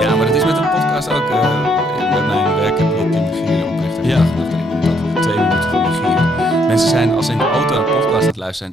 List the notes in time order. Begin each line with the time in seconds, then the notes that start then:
0.08 D3 A3 D4 F#4 A4
0.28 A3 D4 F#4 A4
0.42 D3 A3 D4 E4 F#4
0.63 A3 D4 F#4
0.76 D3 A3 D4 F#4
0.96 A3 D4 F#4
1.09 D3 A3 D4 F#4 B4
1.30 A3 D4 F#4
1.42 D3 A3 D4 F#4 B4
1.63 A3 D4 F#4
1.76 D3 A3 D4 F#4 B4
1.97 A3 D4 F#4
2.11 D3 A3 D4 F#4 B4
2.32 A3 D4 F#4
2.45 D3 A3 D4 F#4 A4
2.65 A3 D4 F#4
2.78 A2 E3 A3 C#4 E4
2.98 A3 C#4 E4
3.12 E3 A3 C#4 E4
3.32 A3 C#4 E4
3.46 A2 E3 A3 C#4 E4
3.66 A3 C#4 E4
3.80 E3 A3 C#4 E4
4.02 A3 C#4 E4
4.15 E2 B2 E3 G#3 B3 E4
4.36 E3 G#3 B3 E4
4.49 E3 G#3 B3 E4
4.70 E3 G#3 B3 E4
4.82 E2 B2 E3 G#3 B3 E4
5.03 E3 G#3 B3 E4
5.16 E3 G#3 B3 E4 B4
5.37 E3 G#3 B3 E4 F#4
5.50 E2 B2 E3 G#3 B3 E4 B4
5.72 E3 G#3 B3 E4 F#4
5.84 E3 G#3 B3 E4 B4
6.04 E3 G#3 B3 E4 F#4
6.17 E2 B2 E3 G#3 B3 E4 B4
6.38 E3 G#3 B3 E4 F#4
6.51 E3 G#3 B3 E4
6.73 E3 G#3 B3 E4
6.86 D3 A3 D4 F#4
7.07 A3 D4 F#4
7.19 D3 A3 D4 F#4
7.40 A3 D4 F#4 A4 D5
7.52 D3 A3 D4 F#4 A4 D5
7.73 A3 D4 F#4 A4 C#5
7.86 D3 A3 D4 F#4 A4 C#5
8.07 A3 D4 F#4 A4
8.20 A2 E3 A3 C#4 E4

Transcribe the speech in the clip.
Ja, maar dat is met een podcast ook. eh, bij mijn werk heb je Tim de Gier, de oprichter van Ja. Dag en Nacht. En ik noem het altijd de twee minuten van de Gier. Mensen zijn als ze in de auto een podcast aan het luisteren zijn.